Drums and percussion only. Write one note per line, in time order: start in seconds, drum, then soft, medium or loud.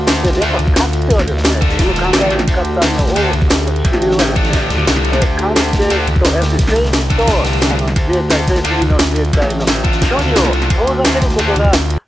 0.07 snare loud
0.07 closed hi-hat medium
0.07 open hi-hat medium
0.16 closed hi-hat soft
0.25 kick loud
0.25 snare medium
0.25 closed hi-hat medium
0.25 ride medium
0.33 snare medium
0.33 closed hi-hat soft
0.42 closed hi-hat medium
0.42 ride loud
0.59 closed hi-hat medium
0.59 ride medium
0.68 kick loud
0.76 snare loud
0.76 closed hi-hat medium
0.76 ride medium
0.85 ride soft
0.93 closed hi-hat medium
0.93 ride medium
1.02 closed hi-hat soft
1.10 kick loud
1.10 closed hi-hat medium
1.10 ride medium
1.19 snare soft
1.28 closed hi-hat medium
1.28 ride medium
1.37 snare medium
1.44 snare loud
1.44 closed hi-hat medium
1.44 ride medium
1.53 closed hi-hat soft
1.53 ride soft
1.62 kick loud
1.62 closed hi-hat medium
1.62 ride medium
1.70 snare soft
1.70 closed hi-hat soft
1.79 kick loud
1.79 snare soft
1.79 closed hi-hat medium
1.79 ride medium
1.96 snare soft
1.96 closed hi-hat medium
1.96 ride medium
2.04 ride soft
2.13 snare loud
2.13 closed hi-hat medium
2.13 ride medium
2.22 snare soft
2.22 ride soft
2.30 closed hi-hat medium
2.30 ride medium
2.39 snare soft
2.39 closed hi-hat soft
2.48 kick loud
2.48 closed hi-hat medium
2.48 ride loud
2.65 closed hi-hat medium
2.65 ride medium
2.81 snare loud
2.81 closed hi-hat medium
2.81 open hi-hat medium
2.90 closed hi-hat soft
2.98 kick loud
2.98 snare medium
2.98 closed hi-hat medium
2.98 ride medium
3.07 snare medium
3.07 closed hi-hat soft
3.16 closed hi-hat medium
3.16 ride medium
3.33 closed hi-hat medium
3.33 ride medium
3.42 kick loud
3.50 snare loud
3.50 closed hi-hat medium
3.50 ride medium
3.59 ride soft
3.67 closed hi-hat medium
3.67 ride medium
3.76 closed hi-hat soft
3.85 kick loud
3.85 closed hi-hat medium
3.85 ride medium
3.93 snare soft
4.02 closed hi-hat medium
4.02 ride medium
4.11 snare medium
4.19 snare loud
4.19 closed hi-hat medium
4.19 ride medium
4.27 closed hi-hat soft
4.27 ride soft
4.36 kick loud
4.36 closed hi-hat medium
4.36 ride medium
4.45 snare soft
4.45 closed hi-hat soft
4.53 kick loud
4.53 snare soft
4.53 closed hi-hat loud
4.53 ride medium
4.70 snare soft
4.70 closed hi-hat medium
4.70 ride medium
4.79 ride soft
4.87 snare loud
4.87 closed hi-hat medium
4.87 ride medium
4.96 snare soft
4.96 ride soft
5.05 closed hi-hat medium
5.05 ride medium
5.13 snare soft
5.13 closed hi-hat soft
5.21 kick loud
5.21 closed hi-hat medium
5.21 ride medium
5.38 closed hi-hat medium
5.38 ride medium
5.55 snare loud
5.55 closed hi-hat medium
5.55 open hi-hat medium
5.65 closed hi-hat soft
5.73 kick loud
5.73 snare medium
5.73 closed hi-hat medium
5.73 ride medium
5.81 snare medium
5.81 closed hi-hat soft
5.90 closed hi-hat loud
5.90 ride loud
6.07 closed hi-hat medium
6.07 ride medium
6.16 kick loud
6.25 snare loud
6.25 closed hi-hat loud
6.25 ride medium
6.33 ride soft
6.42 snare loud
6.42 closed hi-hat medium
6.42 open hi-hat medium
6.50 closed hi-hat soft
6.59 kick loud
6.59 snare medium
6.59 closed hi-hat loud
6.59 ride medium
6.67 snare loud
6.67 snare medium
6.67 open hi-hat medium
6.76 closed hi-hat medium
6.84 snare soft
6.84 ride medium
6.93 snare loud
6.93 closed hi-hat medium
6.93 ride medium
7.02 closed hi-hat soft
7.02 ride soft
7.10 kick loud
7.10 closed hi-hat medium
7.10 ride medium
7.19 snare soft
7.19 closed hi-hat soft
7.28 kick loud
7.28 snare soft
7.28 snare loud
7.28 closed hi-hat loud
7.28 open hi-hat medium
7.45 snare loud
7.45 closed hi-hat medium
7.45 open hi-hat medium
7.53 closed hi-hat soft
7.53 ride soft
7.61 snare loud
7.61 closed hi-hat loud
7.61 ride medium
7.70 snare medium
7.79 closed hi-hat medium
7.79 ride medium
7.88 snare soft
7.88 closed hi-hat soft
7.96 kick loud
7.96 closed hi-hat loud
7.96 ride medium
8.13 closed hi-hat medium
8.13 ride medium
8.30 snare loud
8.30 closed hi-hat loud
8.30 open hi-hat medium
8.39 closed hi-hat soft
8.48 kick loud
8.48 snare medium
8.48 closed hi-hat medium
8.48 ride medium
8.56 snare medium
8.56 closed hi-hat soft
8.65 closed hi-hat loud
8.65 ride medium
8.82 closed hi-hat medium
8.82 ride medium
8.90 kick loud
8.99 snare loud
8.99 closed hi-hat loud
8.99 ride medium
9.07 ride soft
9.16 closed hi-hat medium
9.16 ride medium
9.25 closed hi-hat soft
9.33 kick loud
9.33 closed hi-hat medium
9.33 ride medium
9.42 snare medium
9.50 closed hi-hat medium
9.50 ride medium
9.59 snare medium
9.67 snare loud
9.67 closed hi-hat medium
9.67 ride loud
9.76 closed hi-hat soft
9.76 ride soft
9.85 kick loud
9.85 closed hi-hat medium
9.85 ride medium
9.93 snare soft
9.93 closed hi-hat soft
10.02 kick loud
10.02 snare soft
10.02 closed hi-hat loud
10.02 ride medium
10.19 snare soft
10.19 closed hi-hat medium
10.19 ride medium
10.28 ride soft
10.36 snare loud
10.36 closed hi-hat loud
10.36 ride medium
10.45 snare medium
10.45 ride soft
10.53 closed hi-hat medium
10.53 ride medium
10.62 snare soft
10.62 closed hi-hat soft
10.70 kick loud
10.70 closed hi-hat medium
10.70 ride medium
10.87 closed hi-hat medium
10.87 ride medium
11.04 snare loud
11.04 closed hi-hat medium
11.04 open hi-hat medium
11.13 closed hi-hat soft
11.22 kick loud
11.22 snare medium
11.22 closed hi-hat medium
11.22 ride medium
11.30 snare medium
11.30 closed hi-hat soft
11.39 closed hi-hat medium
11.39 ride medium
11.56 closed hi-hat medium
11.56 ride medium
11.65 kick loud
11.73 snare loud
11.73 closed hi-hat medium
11.73 ride medium
11.81 ride soft
11.90 closed hi-hat medium
11.90 ride medium